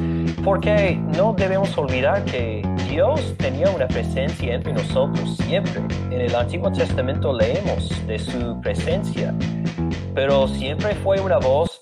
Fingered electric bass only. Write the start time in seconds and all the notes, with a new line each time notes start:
Already playing: E2
0.38 E2
0.63 E2
0.88 A1
1.38 A1
1.77 G#1
1.88 F#1
2.39 F#1
2.63 F#2
2.90 F#1
3.40 F#1
3.77 F#1
3.90 E1
4.40 E1
4.65 G#1
4.90 A1
5.40 A1
5.76 A1
5.90 F#1
6.41 F#1
6.64 F#2
6.90 F#1
7.40 F#1
7.64 E1
7.91 E1
8.27 B1
8.65 E1
8.91 A1
9.16 A1
9.78 E2
9.91 F#1
10.29 C#2
10.66 F#1
10.92 F#1
11.17 F#1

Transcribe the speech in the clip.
Porque no debemos olvidar que Dios tenía una presencia entre nosotros siempre. en el Antiguo Testamento leemos de su presencia, pero siempre fue una voz